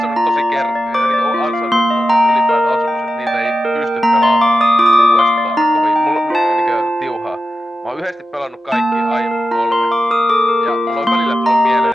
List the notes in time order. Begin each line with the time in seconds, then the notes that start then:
Already playing: A#3 D5 A5
0.16 F4 A#5
0.36 D5
0.56 F5
0.75 D5
0.94 C5 D6
1.14 D5
1.34 F4
1.53 F5
1.72 A#3 C6
1.90 D#5
2.09 G5 A#5
2.29 D#5
2.49 A#4
2.69 D#5
2.87 G5
3.08 D#5
3.27 D5 G5
3.45 D#5
3.65 A#4
3.84 G5
4.03 A#3 A#5
4.22 D5 C6
4.41 F5 D6
4.61 D5 D#6
4.79 F4 D6
4.86 D#6
4.93 D6
4.99 D5
5.19 F5 C6
5.38 D5
5.57 D#4 A#5
5.77 D#5
5.96 G5
6.16 D#5
6.30 F4 C5 F5
6.35 A5
8.72 A#3 A5
8.92 A#4
9.11 F5
9.31 A#4
9.51 F4 A#5
9.71 A#4 C6
9.91 F5 D6
10.11 A#4 D#6
10.29 A4 D6
10.48 A#4
10.68 F4
10.87 F5
11.07 A#3 C6
11.26 G4
11.46 D#5 A#5
11.65 G4
11.84 A#4